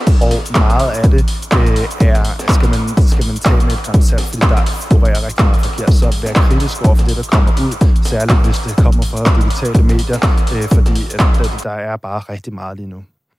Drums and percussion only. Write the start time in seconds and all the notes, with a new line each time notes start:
0.07 kick, closed hi-hat, crash, shaker
0.21 closed hi-hat, shaker
0.31 snare, closed hi-hat, open hi-hat
0.46 closed hi-hat, shaker
0.55 kick, snare, clap, closed hi-hat, shaker
0.70 snare, closed hi-hat, shaker
0.79 closed hi-hat, open hi-hat
0.94 shaker
1.04 kick, closed hi-hat, shaker
1.18 closed hi-hat, shaker
1.28 closed hi-hat, open hi-hat
1.42 closed hi-hat, shaker
1.52 kick, snare, clap, closed hi-hat, shaker
1.66 closed hi-hat, shaker
1.76 closed hi-hat, open hi-hat
1.91 closed hi-hat, shaker
2.00 kick, closed hi-hat, shaker
2.15 snare, closed hi-hat, shaker
2.25 closed hi-hat, open hi-hat
2.39 snare, closed hi-hat, shaker
2.48 kick, snare, clap, closed hi-hat, shaker
2.63 snare, closed hi-hat, shaker
2.73 closed hi-hat, open hi-hat
2.88 shaker
2.97 kick, closed hi-hat, shaker
3.12 snare, closed hi-hat, shaker
3.21 closed hi-hat, open hi-hat
3.36 closed hi-hat, shaker
3.45 kick, snare, clap, closed hi-hat, shaker
3.60 closed hi-hat, shaker
3.70 closed hi-hat, open hi-hat
3.84 closed hi-hat, shaker
3.94 kick, closed hi-hat, shaker
4.08 closed hi-hat, shaker
4.18 snare, closed hi-hat, open hi-hat
4.33 closed hi-hat, shaker
4.42 kick, snare, clap, closed hi-hat, shaker
4.57 snare, closed hi-hat, shaker
4.66 closed hi-hat, open hi-hat
4.81 shaker
4.91 kick, closed hi-hat, shaker
5.05 closed hi-hat, shaker
5.15 closed hi-hat, open hi-hat
5.29 closed hi-hat, shaker
5.39 kick, snare, clap, closed hi-hat, shaker
5.54 closed hi-hat, shaker
5.63 closed hi-hat, open hi-hat
5.78 closed hi-hat, shaker
5.87 kick, closed hi-hat, shaker
6.02 snare, closed hi-hat, shaker
6.12 closed hi-hat, open hi-hat
6.26 snare, closed hi-hat, shaker
6.36 kick, snare, clap, closed hi-hat, shaker
6.50 snare, closed hi-hat, shaker
6.60 closed hi-hat, open hi-hat
6.75 shaker
6.84 kick, closed hi-hat, shaker
6.99 snare, closed hi-hat, shaker
7.08 closed hi-hat, open hi-hat
7.23 closed hi-hat, shaker
7.32 kick, snare, clap, closed hi-hat, shaker
7.47 closed hi-hat, shaker
7.57 closed hi-hat, open hi-hat
7.71 closed hi-hat, shaker
7.81 kick, closed hi-hat, shaker
7.96 closed hi-hat, shaker
8.05 snare, closed hi-hat, open hi-hat
8.20 closed hi-hat, shaker
8.29 kick, snare, clap, closed hi-hat, shaker
8.44 snare, closed hi-hat, shaker
8.54 closed hi-hat, open hi-hat
8.69 shaker
8.78 kick, closed hi-hat, shaker
8.92 closed hi-hat, shaker
9.02 closed hi-hat, open hi-hat
9.17 closed hi-hat, shaker
9.26 kick, snare, clap, closed hi-hat, shaker
9.41 closed hi-hat, shaker
9.50 closed hi-hat, open hi-hat
9.65 closed hi-hat, shaker
9.75 kick, closed hi-hat, shaker
9.89 snare, closed hi-hat, shaker
9.99 closed hi-hat, open hi-hat
10.13 snare, closed hi-hat, shaker
10.23 kick, snare, clap, closed hi-hat, shaker
10.37 snare, closed hi-hat, shaker
10.47 closed hi-hat, open hi-hat
10.62 shaker
10.71 kick, closed hi-hat, shaker
10.86 snare, closed hi-hat, shaker
10.95 closed hi-hat, open hi-hat
11.10 closed hi-hat, shaker
11.19 kick, snare, clap, closed hi-hat, shaker
11.34 closed hi-hat, shaker
11.44 closed hi-hat, open hi-hat
11.58 closed hi-hat, shaker